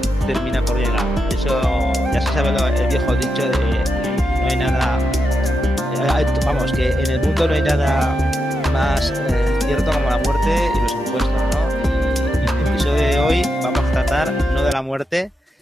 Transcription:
Already playing: G3 C4 D4 A4 A#4 C5
0.03 G1, closed hi-hat, shaker
0.21 G3, kick, tabla na, tabla tin, tabla ge, shaker
0.35 E4, clap, shaker
0.53 G1, tabla na, shaker
0.67 closed hi-hat, tabla na, shaker
0.84 F4, tabla tin, shaker
0.99 D1 G3, clap, shaker
1.17 E4, kick, tabla na, shaker
1.31 kick, closed hi-hat, shaker
1.48 C5, tabla tin, shaker
1.62 C2 C3 A#3 C4 D4 F4 G4 F5, kick, shaker
1.80 shaker
1.95 closed hi-hat, shaker
2.05 G5
2.12 C2, tabla tin, tabla ge, shaker
2.27 E5, clap, shaker
2.44 G3, shaker
2.59 C2 F4, closed hi-hat, shaker
2.70 D5
2.75 tabla na, tabla tin, shaker
2.91 C5, shaker
3.08 C2 C4, shaker
3.22 C4, closed hi-hat, shaker
3.40 shaker
3.54 C2, clap, shaker
3.72 kick, tabla na, tabla tin, shaker
3.86 D5, closed hi-hat, shaker
4.03 G3, tabla tin, shaker
4.18 C2 F4 F5, kick, shaker
4.36 shaker
4.50 closed hi-hat, shaker
4.61 G5
4.67 C2 C4, tabla tin, tabla ge, shaker
4.82 C4 E5, clap, shaker
5.00 shaker
5.14 C2, closed hi-hat, shaker
5.25 D5
5.31 tabla na, tabla tin, shaker
5.46 C5, shaker
5.63 C2 G3, shaker
5.78 F4, closed hi-hat, tabla na, shaker
5.94 tabla tin, shaker
6.09 C2 D5, clap, shaker
6.27 C4, tabla na, shaker
6.42 C4, kick, closed hi-hat, shaker
6.52 C5
6.59 tabla tin, shaker
6.74 D2 D3 E4 G4 A4, kick, shaker
6.91 shaker
7.05 closed hi-hat, shaker
7.16 D5
7.23 D2 G3, tabla tin, tabla ge, shaker
7.37 E4 D5, clap, shaker
7.43 C5
7.55 shaker
7.69 D2, closed hi-hat, shaker
7.81 E5
7.87 C4, tabla na, tabla tin, shaker
8.01 C4 G5, shaker
8.19 D2, shaker
8.33 closed hi-hat, shaker
8.51 shaker
8.65 D2 D5, clap, shaker
8.82 G3, kick, tabla na, tabla tin, shaker
8.97 E4, closed hi-hat, shaker
9.08 C5
9.15 tabla tin, shaker
9.29 G1 G3 D4 G4 A#4, kick, shaker
9.47 C4, shaker
9.61 C4 D5, closed hi-hat, shaker
9.78 G1, tabla tin, tabla ge, shaker
9.93 clap, shaker
10.10 shaker
10.25 G1 A#5, closed hi-hat, shaker
10.42 G3, tabla na, tabla tin, shaker
10.57 F4, shaker
10.74 G1, shaker
10.88 closed hi-hat, tabla na, shaker
11.05 C4, tabla tin, shaker
11.20 G1 C4 D5, clap, shaker
11.37 tabla na, shaker
11.52 kick, closed hi-hat, shaker
11.64 C5
11.70 tabla tin, shaker
11.84 C2 C3 C4 F4, kick, shaker
12.02 shaker
12.16 closed hi-hat, shaker
12.27 D5
12.33 C2, tabla tin, tabla ge, shaker
12.48 C5, clap, shaker
12.66 G3, shaker
12.80 C2 F4, closed hi-hat, shaker
12.91 E5
12.97 tabla na, tabla tin, shaker
13.12 F5, shaker
13.29 C2 C4, shaker
13.44 C4, closed hi-hat, shaker
13.61 shaker
13.75 C2 D5, clap, shaker
13.93 kick, tabla na, tabla tin, shaker
14.08 closed hi-hat, low woodblock, shaker
14.19 C5
14.25 G3, tabla tin, shaker
14.39 C2 C4 F4, kick, shaker
14.57 shaker

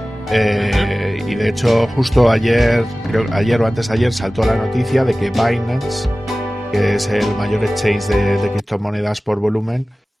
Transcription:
Already playing: B1 A2 E3 A3 C4 E4 A4 B4 C5 E5 G5 A5
0.27 F#1 A3 C4 E4 A4 F#5, closed hi-hat
0.72 G1 D3 G3 B3 D4 G4 A4 B4 G5, kick, closed hi-hat
1.18 G3 A3 B3, closed hi-hat
1.43 F#1
1.65 B3 D4 G4 A4, snare, closed hi-hat
2.12 G1, kick, closed hi-hat
2.57 G3 A3 B3 D4 G4 A4, kick, snare
3.04 G1, high tom
3.28 high tom
3.50 mid tom
3.97 F#1, floor tom
4.20 floor tom
4.42 G1 G3 B3 D4 G4 A4 B4 D5 A5, kick, closed hi-hat
4.88 B3 G4 A4, closed hi-hat
5.12 F#1, closed hi-hat
5.34 B3 G4 A4, snare, closed hi-hat
5.81 G1 B3 G4 A4, closed hi-hat
6.05 kick
6.27 G3 B3 D4 G4 A4 B4, closed hi-hat
6.73 G1 B3 G4 A4, closed hi-hat
7.20 A1 B3 G4 B4, snare, closed hi-hat
7.65 F#1 B3 D4 G4 A4, closed hi-hat
8.11 G1 G3 B3 D4 G4 A4 B4, kick, closed hi-hat
8.36 snare

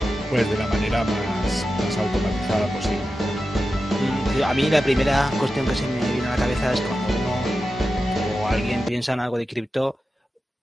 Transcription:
Already playing: D5
0.01 D2 D3 A3 D4, kick, snare, open hi-hat
0.12 tambourine
0.19 A1 D3 A3 D4, tambourine
0.29 tambourine
0.36 D2 D3 A3 D4 A5, snare, open hi-hat, tambourine
0.55 D2 D3 A3 D4 E5, tambourine
0.72 D2 D3 A3 D4 A5, kick, snare, open hi-hat
0.82 tambourine
0.90 D2 D3 A3 D4 E5, kick, tambourine
1.00 tambourine
1.07 C2 D3 A3 D4 B4, snare, open hi-hat, tambourine
1.25 B1 B2 F#3 B3 A4, tambourine
1.34 tambourine
1.43 B1 B2 F#3 B3 B4, kick, snare, open hi-hat
1.52 tambourine
1.60 F#1 B2 F#3 B3 A4, tambourine
1.70 tambourine
1.77 B1 B2 F#3 B3 D4, snare, open hi-hat, tambourine
1.95 B1 B2 F#3 B3 F#4, tambourine
2.13 B1 B2 F#3 B3, kick, snare, open hi-hat
2.24 tambourine
2.30 B1 B2 F#3 B3, kick, tambourine
2.42 tambourine
2.48 F#1 B2 F#3 B3, snare, open hi-hat, tambourine
2.59 tambourine
2.67 G1 G2 D3 G3, tambourine
2.76 tambourine
2.84 G1 G2 D3 G3, kick, snare, open hi-hat
2.93 tambourine
3.02 D2 G2 D3 G3, tambourine
3.12 tambourine
3.19 G1 G2 D3 G3 A5, snare, open hi-hat, tambourine
3.30 tambourine
3.37 G1 G2 D3 G3 E5, tambourine
3.47 tambourine
3.55 G1 G2 D3 G3 A5, kick, snare, open hi-hat
3.65 tambourine
3.73 G1 G2 D3 G3 E5, kick, tambourine
3.83 tambourine
3.90 G2 D3 G3 B4, snare, open hi-hat, tambourine
4.07 G#1 G2 D3 G3 A4, tambourine
4.18 tambourine
4.25 A1 A2 E3 A3 E5, kick, snare, crash
4.36 tambourine
4.43 E1 A2 E3 A3 G5, tambourine
4.53 tambourine
4.60 A1 A2 E3 A3, snare, open hi-hat, tambourine
4.71 tambourine
4.77 A1 A2 E3 A3, tambourine
4.95 A1 A2 E3 A3 E5, kick, snare, open hi-hat
5.12 A1 A2 E3 A3 A4, kick, tambourine
5.23 tambourine
5.30 A2 E3 A3 A4, snare, open hi-hat, tambourine
5.48 A1 A2 E3 A3 D5, tambourine
5.58 tambourine
5.65 D2 D3 A3 D4, kick, snare, open hi-hat
5.76 tambourine
5.82 A1 D3 A3 D4, tambourine
5.94 tambourine
6.00 D2 D3 A3 D4 A5, snare, open hi-hat, tambourine
6.18 D2 D3 A3 D4 E5, tambourine
6.36 D2 D3 A3 D4 A5, kick, snare, open hi-hat
6.46 tambourine
6.53 D2 D3 A3 D4 E5, kick, tambourine
6.71 A1 D3 A3 D4 B4, snare, open hi-hat, tambourine
6.88 B1 B2 F#3 B3 A4, tambourine
6.99 tambourine
7.07 B1 B2 F#3 B3 B4, kick, snare, open hi-hat
7.17 tambourine
7.24 F#1 B2 F#3 B3 A4, tambourine
7.43 B1 B2 F#3 B3 D4, snare, open hi-hat, tambourine
7.52 tambourine
7.61 B1 B2 F#3 B3 F#4, tambourine
7.71 tambourine
7.79 B1 B2 F#3 B3, kick, snare, open hi-hat, tambourine
7.88 tambourine
7.96 B1 B2 F#3 B3, kick, tambourine
8.07 tambourine
8.14 F#1 B2 F#3 B3, snare, open hi-hat, tambourine
8.25 tambourine
8.32 G1 G2 D3 G3, tambourine
8.42 tambourine
8.49 G1 G2 D3 G3, kick, snare, open hi-hat
8.67 D2 G2 D3 G3, tambourine
8.78 tambourine
8.85 G2

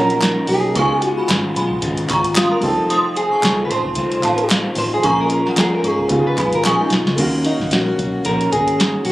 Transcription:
Already playing: A#1 F3 F#3 A#3 C#4 D#4 F4 A#4 F#5 A#5
0.10 closed hi-hat
0.22 D#3 F#3 C#4 D#4 A#4, snare, clap, closed hi-hat
0.47 B1 C#4 D#4 G#4 A#4, open hi-hat
0.74 C#2 C#3 G#3 B3 D#4 F4 G#5 C#6, kick, closed hi-hat
0.79 F4
1.02 G#3 B3 F4 F#4, closed hi-hat
1.17 G#5 B5
1.29 G#1 C#3 G#3 B3 F4, snare, clap, closed hi-hat
1.55 B1 G#3 B3 F4 G#5 B5, closed hi-hat
1.70 kick
1.82 G#1 C#3 G#3 B3 F4, kick, closed hi-hat
1.97 closed hi-hat
2.09 G#1 G#3 B3 F4 A#5 C#6, kick, clap, closed hi-hat
2.24 closed hi-hat
2.36 C#3 G#3 B3 F4 C6 D#6, snare, clap, closed hi-hat
2.51 A#4
2.60 F1 G3 A3 C4 D#4 F4 A4, kick, open hi-hat
2.65 D#3 A3 G5
2.89 F2 C3 D#3 A3 C4 F4 C6 D#6, closed hi-hat
3.15 D#3 A3 C4 F4 G#4, closed hi-hat
3.31 A5 C#6
3.42 C2 F2 C3 D#3 A3 C4 F4, snare, clap, closed hi-hat
3.65 F4 B4
3.70 A1 D#3 A3 C4 C5 A5 C6, closed hi-hat
3.84 kick
3.95 C2 D#3 A3 C4 F4, kick, closed hi-hat
4.12 closed hi-hat
4.22 A1 D#3 A3 C4 F4 F5 A5, clap, closed hi-hat
4.38 closed hi-hat
4.49 F2 C3 D#3 A3 C4 F4, snare, clap, closed hi-hat
4.75 A1 D#3 A3 C4 F4 C5, open hi-hat
4.94 G#4
5.02 A#1 A#2 F3 G#3 A#3 C#4 F4 A#5 C#6, kick, closed hi-hat
5.07 G#4
5.21 A#4
5.30 G#3 C#4 F4 A#4, closed hi-hat
5.46 F#5 A#5, snare
5.56 F2 A#2 F3 G#3 C#4 F4 G#4, snare, clap, closed hi-hat
5.75 A#4
5.83 G#2 G#3 C#4 F4 G#4 A#5 C#6, closed hi-hat
5.99 kick
6.09 C#2 C#3 G#3 B3 D#4 F4, kick, closed hi-hat
6.13 F4 G4
6.20 G#4
6.27 B4
6.37 B1 G#3 B3 F4 G#5 B5, kick, clap, closed hi-hat
6.51 G#1 A#4, closed hi-hat
6.64 A#1 C#3 G#3 B3 F4 G#4 G#5 C#6, snare, clap, closed hi-hat
6.81 D#4
6.90 B1 G#3 B3 F4, snare, closed hi-hat
7.05 C#2, snare
7.16 D#2 D#3 A#3 C#4 F#4 F5, kick, closed hi-hat, crash
7.21 F#4
7.44 A#3 C#4 D#4 F#4, closed hi-hat
7.59 G#1, kick, snare
7.71 A#1 D#3 A#3 C#4 F#4, snare, closed hi-hat
7.98 B1 A#3 C#4 F#4, kick, closed hi-hat
8.25 A#1 D#3 A#3 C#4 F#4 A#4, kick, closed hi-hat
8.41 closed hi-hat
8.52 G#1 A#3 C#4 F#4 G#4, kick, closed hi-hat
8.68 closed hi-hat
8.79 D#3 A#3 C#4 F#4, snare, closed hi-hat
9.05 B1 A#3 C#4 F#4, open hi-hat

